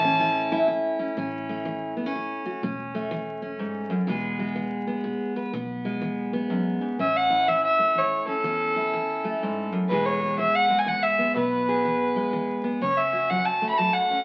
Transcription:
0.00 0.93 A1 loud
0.00 0.18 A2 medium
0.00 0.19 E3 medium
0.00 1.16 A3 medium
0.00 0.51 E4 medium
0.00 0.65 A5 loud
0.04 0.98 C#4 medium
0.21 0.65 E3 medium
0.52 2.45 E4 medium
0.68 1.13 E2 medium
0.99 1.15 C#4 medium
1.17 2.37 A1 medium
1.17 1.62 A2 medium
1.17 1.96 C#4 medium
1.49 2.61 A3 medium
1.65 2.10 E3 medium
1.97 2.06 B3 medium
2.06 2.62 C#4 soft
2.15 2.59 E2 medium
2.46 2.61 F#4 medium
2.63 3.83 E1 medium
2.63 3.08 A2 medium
2.63 3.41 C#4 medium
2.95 4.06 A3 medium
3.11 3.56 E3 medium
3.42 4.06 C#4 medium
3.59 3.89 G#2 medium
3.90 4.07 F#2 medium
4.07 5.28 E1 medium
4.07 4.52 E2 medium
4.07 4.55 E3 medium
4.07 4.39 G#3 medium
4.07 4.87 B3 medium
4.07 5.36 G#4 medium
4.39 5.51 G#3 medium
4.56 5.01 E3 medium
4.87 5.53 B3 medium
5.04 5.49 B2 medium
5.36 5.51 B4 medium
5.53 6.74 B1 medium
5.53 5.98 E2 medium
5.53 6.32 B3 medium
5.85 6.97 G#3 medium
6.01 6.47 E3 medium
6.33 6.99 B3 medium
6.50 6.81 F#2 medium
6.81 6.99 G#2 medium
6.99 8.20 A1 medium
6.99 7.44 A2 medium
6.99 8.26 C#4 medium
6.99 7.17 E5 medium
7.16 7.49 F#5 medium
7.30 8.76 E4 medium
7.48 7.93 E3 medium
7.48 7.63 E5 medium
7.64 7.99 E5 medium
7.79 8.43 A3 medium
7.95 8.41 E3 medium
7.95 8.27 C#5 medium
8.27 8.42 C#4 soft
8.27 9.69 A4 medium
8.44 9.65 E2 medium
8.44 8.89 A2 medium
8.44 9.88 C#4 medium
8.76 9.93 E4 medium
8.93 9.38 E3 medium
9.24 9.88 A3 soft
9.43 9.72 G#2 medium
9.72 9.90 F#2 medium
9.89 11.11 E1 medium
9.89 10.35 E2 medium
9.89 10.39 E3 medium
9.89 10.70 G#3 medium
9.89 11.18 B3 medium
9.89 10.21 G#4 medium
9.89 10.07 B4 medium
10.06 10.38 C#5 medium
10.21 11.34 G#4 medium
10.39 10.84 E3 medium
10.39 10.57 E5 medium
10.55 10.80 F#5 medium
10.70 11.34 G#3 medium
10.78 10.90 G#5 medium
10.86 11.32 E3 medium
10.86 11.04 F#5 medium
11.03 11.36 E5 medium
11.19 11.35 B3 soft
11.36 12.57 B1 medium
11.36 11.81 E2 medium
11.36 12.63 B3 medium
11.36 12.61 B4 medium
11.68 12.81 G#4 medium
11.85 12.30 E3 medium
12.16 12.80 G#3 medium
12.33 12.78 E3 medium
12.64 12.82 B3 soft
12.81 14.03 F#1 medium
12.81 13.27 F#2 medium
12.81 14.10 C#4 medium
12.81 12.99 C#5 medium
12.97 13.31 E5 medium
13.13 14.24 F#4 medium
13.30 13.76 F#3 medium
13.30 13.46 F#5 medium
13.45 13.69 A5 medium
13.62 14.24 A3 medium
13.69 13.79 B5 medium
13.78 14.24 F#3 medium
13.78 13.94 A5 medium
13.93 14.24 F#5 medium
14.11 14.24 C#4 medium

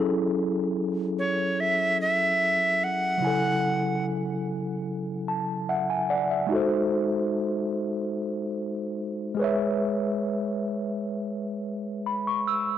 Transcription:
0.00 3.16 F#3 medium
0.00 3.17 C#4 medium
0.00 3.18 E4 medium
0.00 3.20 G#4 medium
0.00 3.21 A4 medium
1.19 1.62 C#5 medium
1.60 2.00 E5 medium
2.01 2.85 E5 loud
2.84 4.06 F#5 loud
3.18 6.46 C#3 medium
3.18 6.45 F#3 medium
3.22 6.47 E4 medium
3.22 5.89 G#5 medium
3.27 6.49 A4 medium
5.28 5.66 A5 medium
5.69 5.89 E5 medium
5.69 6.07 F#5 medium
5.90 6.09 G#5 medium
6.10 6.48 D5 medium
6.10 6.29 F#5 medium
6.31 6.70 E5 medium
6.47 9.33 G#3 medium
6.47 9.34 D#4 medium
6.51 9.35 F#4 medium
6.51 9.36 A4 medium
6.56 9.37 C5 medium
9.35 12.61 G#3 medium
9.35 12.63 G#4 medium
9.39 12.64 B4 medium
9.39 12.65 C#5 medium
9.44 12.66 E5 medium
12.06 12.26 B5 medium
12.27 12.46 C#6 medium
12.47 12.78 E6 medium

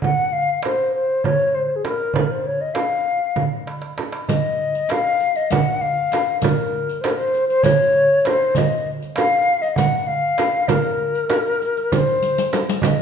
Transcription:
0.02 0.34 F#5 medium
0.02 darbuka dum medium
0.02 frame drum medium
0.33 0.63 F5 medium
0.49 darbuka ka soft
0.63 0.93 C5 medium
0.63 darbuka tek medium
0.63 frame drum medium
0.95 1.26 C5 medium
1.10 darbuka ka soft
1.24 1.56 C#5 medium
1.24 darbuka dum medium
1.24 frame drum medium
1.54 1.77 C5 medium
1.54 darbuka ka soft
1.76 1.86 G#4 medium
1.85 2.16 A#4 medium
1.85 darbuka tek medium
1.85 frame drum medium
2.00 darbuka ka soft
2.14 2.23 C5 medium
2.14 darbuka dum medium
2.14 frame drum medium
2.21 2.33 A#4 medium
2.31 2.48 C5 medium
2.46 2.63 C#5 medium
2.61 2.76 D#5 medium
2.61 darbuka ka soft
2.74 3.44 F5 medium
2.74 darbuka tek medium
2.74 frame drum medium
3.06 darbuka ka soft
3.20 darbuka ka soft
3.36 frame drum medium
3.36 darbuka dum medium
3.67 darbuka tek medium
3.82 darbuka ka medium
3.98 darbuka tek medium
3.98 frame drum medium
4.12 darbuka ka medium
4.28 4.93 D#5 medium
4.28 riq medium
4.28 darbuka dum medium
4.28 frame drum medium
4.75 riq soft
4.75 darbuka ka soft
4.89 5.38 F5 loud
4.89 riq soft
4.89 darbuka tek medium
4.89 frame drum medium
5.20 riq soft
5.20 darbuka ka soft
5.35 5.53 D#5 medium
5.35 riq soft
5.50 5.83 F#5 medium
5.50 riq medium
5.50 darbuka dum medium
5.50 frame drum medium
5.81 6.41 F5 medium
5.81 darbuka ka soft
6.12 riq soft
6.12 darbuka tek medium
6.12 frame drum medium
6.28 darbuka ka soft
6.42 7.03 A#4 medium
6.42 riq medium
6.42 darbuka dum medium
6.42 frame drum medium
6.89 riq soft
6.89 darbuka ka soft
7.01 7.12 C5 medium
7.01 riq soft
7.01 darbuka tek medium
7.01 frame drum medium
7.10 7.19 A#4 medium
7.17 7.48 C5 medium
7.34 riq soft
7.34 darbuka ka soft
7.48 7.64 C5 loud
7.48 riq soft
7.63 8.27 C#5 loud
7.63 riq medium
7.63 darbuka dum medium
7.63 frame drum medium
7.95 darbuka ka soft
8.25 8.59 C5 medium
8.25 riq soft
8.25 darbuka tek medium
8.25 frame drum medium
8.40 darbuka ka soft
8.55 8.90 D#5 medium
8.55 riq medium
8.55 darbuka dum medium
8.55 frame drum medium
9.01 riq soft
9.01 darbuka ka soft
9.16 9.63 F5 loud
9.16 riq soft
9.16 darbuka tek medium
9.16 frame drum medium
9.46 darbuka ka soft
9.62 9.77 D#5 medium
9.62 riq soft
9.76 9.99 F#5 loud
9.76 riq medium
9.76 darbuka dum medium
9.76 frame drum medium
9.99 10.09 F#5 medium
10.07 10.70 F5 medium
10.07 darbuka ka soft
10.38 riq soft
10.38 darbuka tek medium
10.38 frame drum medium
10.53 darbuka ka soft
10.68 11.94 A#4 medium
10.68 riq medium
10.68 darbuka dum medium
10.68 frame drum medium
11.15 riq soft
11.30 riq soft
11.30 darbuka tek medium
11.30 frame drum medium
11.61 riq soft
11.61 darbuka ka soft
11.77 riq soft
11.77 darbuka ka soft
11.92 12.60 C5 medium
11.92 riq medium
11.92 darbuka dum medium
11.92 frame drum medium
12.22 riq soft
12.22 darbuka ka soft
12.38 riq medium
12.53 riq medium
12.53 darbuka tek medium
12.53 frame drum medium
12.68 riq medium
12.68 darbuka ka soft
12.82 13.02 D#5 medium
12.82 riq medium
12.82 darbuka dum medium
12.82 frame drum medium

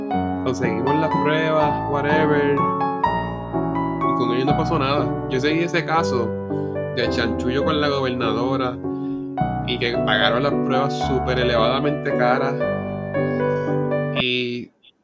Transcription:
0.00 0.12 G#5 medium
0.11 0.63 F#2 medium
0.11 0.89 F#5 medium
0.63 1.10 F#3 medium
0.63 1.10 C#4 medium
0.63 1.10 A4 medium
0.87 1.13 A5 medium
1.11 1.57 F#3 soft
1.11 1.58 C#4 soft
1.11 1.58 A4 soft
1.11 1.60 B5 medium
1.60 2.09 A1 medium
1.60 2.08 A5 medium
2.09 2.55 F#3 medium
2.09 2.56 C#4 soft
2.09 2.56 A4 medium
2.09 2.58 A5 medium
2.57 2.99 F#3 soft
2.57 3.00 C#4 soft
2.57 3.00 A4 medium
2.57 2.80 C#6 medium
2.81 3.03 G#5 medium
3.04 3.50 A#1 medium
3.04 3.77 A#5 medium
3.53 3.98 E3 medium
3.53 3.99 C#4 soft
3.53 3.99 F#4 soft
3.75 4.01 B5 medium
4.01 4.44 E3 soft
4.01 4.45 C#4 soft
4.01 4.45 F#4 soft
4.01 4.47 C#6 medium
4.47 4.96 B1 medium
4.47 5.72 F#5 medium
4.97 5.44 D3 soft
4.97 5.44 D4 medium
4.97 5.44 F#4 medium
5.48 5.92 D3 soft
5.48 5.92 D4 soft
5.48 5.93 F#4 soft
5.94 6.47 G2 medium
5.94 6.76 B4 medium
6.50 7.01 D3 soft
6.50 7.01 D4 soft
6.50 7.01 G4 soft
6.75 7.04 D5 medium
7.03 7.60 E2 soft
7.03 7.57 E3 soft
7.03 7.57 C4 soft
7.03 7.58 G4 soft
7.03 7.59 C5 medium
7.61 8.21 F#2 soft
7.61 8.21 C5 medium
8.20 8.78 C#3 soft
8.20 8.79 C#4 soft
8.20 8.79 F#4 soft
8.20 8.81 A#4 soft
8.83 9.37 C#3 soft
8.83 9.37 C#4 soft
8.83 9.37 F#4 soft
9.37 9.94 B1 medium
9.37 9.94 F#5 medium
9.94 10.47 D3 soft
9.94 10.47 B3 soft
9.94 10.48 F#4 soft
9.94 10.23 E5 medium
10.21 10.75 D5 medium
10.51 10.98 D3 soft
10.51 10.98 B3 soft
10.51 10.98 F#4 medium
10.74 10.99 F#5 medium
11.01 11.54 D2 medium
11.01 11.41 F#5 medium
11.41 11.55 D5 medium
11.55 12.07 D3 soft
11.55 12.07 B3 soft
11.55 12.08 F#4 soft
11.55 11.83 E5 medium
11.84 12.11 D5 medium
12.10 12.59 D3 medium
12.10 12.59 B3 medium
12.10 12.60 F#4 medium
12.10 12.36 C#5 medium
12.36 12.62 B4 medium
12.60 13.14 G1 medium
12.60 13.15 D5 medium
13.14 13.64 D3 soft
13.14 13.65 B3 soft
13.14 13.65 G4 soft
13.14 13.42 C#5 medium
13.40 13.92 B4 medium
13.67 14.13 D3 medium
13.67 14.13 B3 soft
13.67 14.13 G4 medium
13.91 14.15 D5 medium
14.16 14.21 D5 medium

